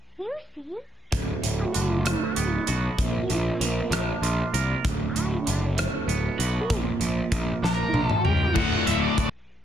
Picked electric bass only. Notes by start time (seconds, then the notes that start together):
1.12 D1
1.44 D1
1.76 F#1
2.37 D1
2.68 B1
2.98 A#1
3.30 A#1
3.61 A#1
3.91 A#1
4.22 A#1
4.54 C2
4.85 D1
5.16 D1
5.47 F#1
6.08 D1
6.39 B1
6.70 A#1
7.00 A#1
7.32 A#1
7.62 A#1
7.93 A#1
8.25 C#2
8.56 D1
8.86 D1
9.18 D1